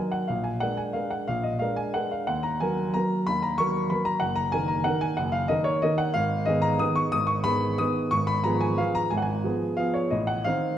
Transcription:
grand piano
Already playing: F#3 D#4 A#4 G#5
0.12 F#5
0.28 A#1 F5
0.44 G#5
0.60 G#3 D4 A#4 F#5
0.77 G#5
0.93 G#3 D4 A#4 F5
1.10 F#5
1.28 A#1 F5
1.43 D#5
1.59 G#3 D4 A#4 F5
1.76 G#5
1.94 G#3 D4 A#4 F#5
2.11 F5
2.27 D#2 F#5
2.43 A#5
2.60 F#3 A#3 A#4 G#5
2.94 F#3 A#3 A#4 A#5
3.27 D#2 B5
3.42 A#5
3.58 F#3 A#3 A#4 C#6
3.90 F#3 A#3 A#4 B5
4.05 A#5
4.20 F#1 F#5
4.36 A#5
4.52 D#3 A#3 A#4 G#5
4.68 A#5
4.84 D#3 A#3 A#4 F#5
5.01 G#5
5.17 F#1 F#5
5.32 F5
5.48 D#3 A#3 A#4 D#5
5.64 C#5
5.82 D#3 A#3 A#4 D#5
5.98 F#5
6.14 G#1 F5
6.46 D#3 B3 G#4 D#5
6.62 A#5
6.79 D#3 B3 G#4 D#6
6.96 C#6
7.12 G#1 D#6
7.27 C#6
7.44 D#3 B3 G#4 B5
7.78 D#3 B3 G#4 D#6
8.11 G#1 C#6
8.27 B5
8.44 F3 B3 G#4 A#5
8.60 G#5
8.78 F3 B3 G#4 F5
8.95 A#5
9.10 G#1 G#5
9.17 F#5
9.22 G#5
9.44 F3 B3 G#4
9.77 F3 B3 G#4 F5
9.94 C#5
10.10 A1 D#5
10.27 F#5
10.44 D#3 C4 D#4 F5

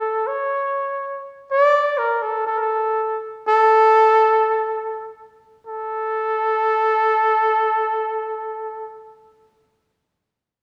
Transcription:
muted trumpet
Already playing: A4
0.27 C#5
1.51 D5
1.98 A#4
2.22 A4
2.47 A4
2.56 A4 A#4
3.47 A4
5.67 A4

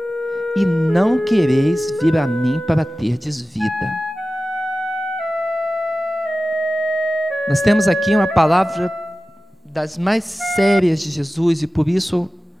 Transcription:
clarinet
Already playing: A#4
0.89 G#4
1.99 B4
3.60 G#5
4.16 F#5
5.19 E5
6.26 D#5
7.30 C#5
8.31 E5
10.40 F5

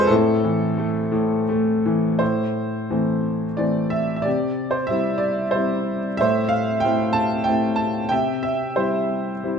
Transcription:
grand piano
Already playing: F2 C3 F3 G#3 C4 F4 G#4 A4 B4 C5
0.07 A2 C4 E4 A4
0.44 E3
0.78 A3
1.12 A2
1.49 A3
1.86 E3
2.19 A2 E4 C5
2.90 E3 A3 C4
3.57 E3 A3 C4 D5
3.90 E5
4.16 E5
4.22 C3 G4 D5
4.71 C5
4.87 G3 C4 E4 E5
5.18 D5
5.51 G3 C4 C5
5.55 E4
6.17 A2 C5 E5
6.49 F5
6.80 G5
6.84 A3 C4 E4
7.13 A5
7.44 A3 C4 G5
7.48 E4
7.76 A5
8.09 C3 E5 G5
8.43 E5
8.76 G3 C4 E4 C5
9.44 G3 C4 E4

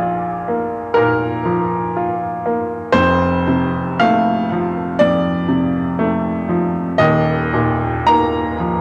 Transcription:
upright piano
Already playing: A#1 A#2 F3 D5
0.00 F4
0.48 A#3
0.94 A#2 A#4 F5
0.99 A#5 F6
1.45 F3
1.96 F4
2.46 A#3
2.92 F1 F2 C5
3.48 C3
4.00 A3 F5
4.52 F3
4.99 F2 D5
5.48 C3
5.99 A3
6.49 F3
6.98 D#1 D#2 D#5
7.54 A#2
8.07 A#3 A#5
8.60 F3

